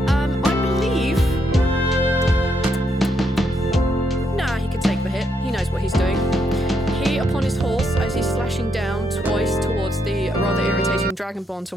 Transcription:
0.00 0.41 C2 loud
0.00 0.41 C3 medium
0.00 0.44 F3 medium
0.00 0.44 A3 medium
0.00 0.42 C4 medium
0.00 3.71 C4 medium
0.00 0.44 F4 medium
0.00 0.44 A4 medium
0.00 0.45 A4 medium
0.08 kick medium
0.08 closed hi-hat soft
0.44 1.14 C2 loud
0.44 1.50 C3 medium
0.44 1.54 E3 medium
0.44 1.55 G3 medium
0.44 1.51 C4 medium
0.44 1.55 E4 medium
0.44 1.52 E4 medium
0.44 0.52 F4 medium
0.44 1.55 G4 medium
0.44 0.80 A4 loud
0.44 snare loud
0.44 clap medium
0.44 closed hi-hat medium
0.48 1.52 C4 medium
0.52 1.54 G4 medium
0.82 1.18 A#4 medium
0.82 closed hi-hat soft
1.17 1.52 E1 loud
1.17 1.53 A#4 medium
1.17 kick medium
1.17 closed hi-hat soft
1.52 2.61 F1 loud
1.52 3.73 F3 medium
1.52 3.73 A3 medium
1.52 3.69 C4 medium
1.52 3.70 F4 soft
1.52 2.98 F4 medium
1.52 1.62 G4 medium
1.52 3.72 A4 medium
1.52 kick loud
1.52 closed hi-hat medium
1.56 2.98 A4 medium
1.56 2.98 C5 loud
1.63 3.75 A4 medium
1.92 closed hi-hat medium
2.28 kick medium
2.28 closed hi-hat soft
2.64 3.34 C2 medium
2.64 snare medium
2.64 clap medium
2.64 closed hi-hat medium
3.01 snare medium
3.01 closed hi-hat soft
3.19 snare medium
3.37 3.72 E1 medium
3.37 snare medium
3.37 closed hi-hat soft
3.72 4.80 F1 medium
3.72 4.24 F3 medium
3.72 5.89 A3 medium
3.72 4.24 A3 soft
3.72 5.90 C4 medium
3.72 4.24 C4 medium
3.72 5.91 F4 medium
3.72 8.11 A4 medium
3.72 8.11 C5 medium
3.72 5.92 F5 medium
3.72 8.11 A5 medium
3.72 kick medium
3.72 closed hi-hat medium
3.76 5.91 C5 medium
4.11 closed hi-hat soft
4.48 closed hi-hat medium
4.84 5.54 C2 medium
4.84 snare medium
4.84 closed hi-hat medium
5.21 closed hi-hat soft
5.58 5.92 E1 medium
5.58 closed hi-hat medium
5.92 7.01 F1 medium
5.92 7.40 F3 medium
5.92 8.10 A3 medium
5.92 7.40 A3 soft
5.92 8.11 C4 medium
5.92 7.41 C4 medium
5.92 8.11 F4 medium
5.92 8.12 G4 medium
5.92 8.13 E5 medium
5.92 kick medium
5.92 snare soft
5.92 closed hi-hat medium
6.15 snare soft
6.32 snare medium
6.32 closed hi-hat soft
6.51 snare soft
6.69 snare medium
6.69 closed hi-hat medium
6.88 snare medium
7.05 7.75 C2 medium
7.05 snare medium
7.05 closed hi-hat medium
7.23 mid tom medium
7.41 7.74 F3 soft
7.41 7.75 A3 soft
7.41 7.75 C4 soft
7.41 closed hi-hat soft
7.41 mid tom medium
7.60 7.78 F5 medium
7.60 floor tom medium
7.78 8.12 E1 medium
7.78 8.14 A3 medium
7.78 8.14 D4 medium
7.78 8.48 F4 loud
7.78 7.96 D5 medium
7.78 closed hi-hat medium
7.78 floor tom medium
7.96 8.14 C5 medium
7.96 floor tom medium
8.14 9.21 F1 medium
8.14 9.21 G3 soft
8.14 9.23 A3 soft
8.14 9.22 A3 soft
8.14 9.25 D4 soft
8.14 9.21 D4 soft
8.14 9.25 F4 soft
8.14 9.25 C5 soft
8.88 9.19 G4 medium
9.17 9.25 A#4 soft
9.23 9.98 F1 medium
9.23 9.73 G3 soft
9.23 9.74 A3 soft
9.23 10.35 A3 soft
9.23 10.31 C4 soft
9.23 10.31 D#4 soft
9.23 10.36 D#4 soft
9.23 10.34 F4 soft
9.23 10.39 A4 medium
9.23 10.36 C5 soft
9.23 clap medium
9.98 10.33 A1 medium
10.33 11.11 A#1 medium
10.33 11.11 A#2 soft
10.33 11.11 G3 soft
10.33 11.11 A#3 soft
10.33 11.11 C4 soft
10.33 11.11 D4 soft
10.33 11.11 F4 soft
10.33 11.11 G4 soft
10.33 11.11 A#4 medium
10.33 11.11 D5 medium
10.33 11.11 D5 soft
10.33 11.11 F5 medium

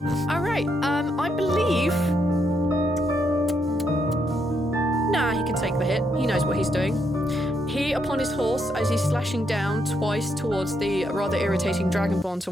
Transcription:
0.00 1.51 G2 medium
0.00 1.51 D3 soft
0.00 1.26 A#3 medium
0.00 0.45 D4 soft
0.00 0.24 G4 medium
0.00 1.48 D5 medium
0.00 1.52 G5 medium
0.00 1.48 D6 medium
0.00 1.52 G6 loud
0.05 0.85 A#4 medium
0.25 0.65 G4 medium
0.46 2.06 D4 medium
0.67 1.06 G4 medium
0.67 1.89 F5 medium
0.67 1.71 F6 loud
0.86 1.51 A#4 medium
1.07 1.51 G4 medium
1.27 1.51 A#3 soft
1.27 1.52 D#5 medium
1.27 1.62 D#6 medium
1.48 3.89 F2 medium
1.48 3.08 D5 medium
1.48 3.07 D6 loud
1.68 3.89 F3 medium
1.89 3.66 A3 medium
1.89 3.90 F5 medium
1.89 3.90 F6 loud
2.07 2.48 D4 medium
2.29 2.69 A4 medium
2.50 2.87 D4 medium
2.70 3.07 A4 medium
2.70 3.86 D#5 medium
2.70 3.36 D#6 medium
2.88 3.27 D4 medium
3.08 3.46 A4 medium
3.08 3.90 D5 medium
3.08 3.90 D6 loud
3.28 3.90 D4 medium
3.47 3.90 A4 medium
3.67 3.90 A3 medium
3.87 5.56 D#2 medium
3.87 6.13 D#5 medium
3.87 6.12 D#6 loud
4.07 5.56 A#2 medium
4.30 5.56 A#3 medium
4.50 5.33 D#4 soft
4.72 5.13 G4 medium
4.72 8.64 A5 medium
4.72 5.75 A6 loud
4.93 5.56 A#4 medium
5.14 5.56 G4 medium
5.34 6.11 D#4 medium
5.34 5.57 G5 medium
5.34 5.57 G6 medium
5.53 6.36 C2 medium
5.53 6.36 F5 medium
5.53 6.55 F6 medium
5.73 6.36 C3 soft
5.92 6.73 A3 medium
6.13 6.36 D#4 soft
6.13 6.34 D#5 medium
6.13 6.33 D#6 medium
6.34 8.83 D2 medium
6.34 7.96 D#5 medium
6.34 7.95 D#6 medium
6.54 8.84 A2 soft
6.74 8.58 A3 soft
6.94 7.75 D4 soft
7.14 7.55 F#4 medium
7.14 8.79 D5 medium
7.14 8.78 D6 medium
7.35 8.15 A4 medium
7.56 7.95 F#4 soft
7.76 9.45 D4 soft
7.96 8.37 F#4 medium
7.96 8.38 D#5 medium
7.96 8.31 D#6 medium
8.16 8.83 A4 soft
8.16 8.84 F#5 medium
8.16 8.52 F#6 medium
8.38 8.83 F#4 soft
8.38 8.84 D#5 medium
8.38 8.74 D#6 medium
8.59 8.83 A3 soft
8.59 8.84 C5 medium
8.59 8.95 C6 medium
8.79 11.32 G2 medium
8.79 11.27 D5 medium
8.79 11.26 D6 medium
9.02 11.33 D3 soft
9.24 11.07 A#3 soft
9.46 10.28 D4 soft
9.68 10.08 G4 soft
9.68 11.33 G5 medium
9.68 11.32 G6 medium
9.89 10.69 A#4 soft
10.10 10.50 G4 soft
10.30 11.86 D4 soft
10.50 10.88 G4 soft
10.50 11.67 F5 medium
10.50 11.51 F6 medium
10.71 11.32 A#4 soft
10.89 11.32 G4 medium
11.08 11.32 A#3 soft
11.08 11.32 D#5 medium
11.08 11.42 D#6 medium
11.27 12.22 F2 medium
11.27 12.22 D5 medium
11.27 12.22 D6 medium
11.47 12.22 F3 medium
11.67 12.22 A3 soft
11.67 12.22 F5 medium
11.67 12.22 F6 medium
11.87 12.22 D4 soft
12.07 12.22 A4 soft

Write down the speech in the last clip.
All right. Um, I believe. Nah, he can take the hit. He knows what he's doing. He, upon his horse, as he's slashing down twice towards the rather irritating dragonborn to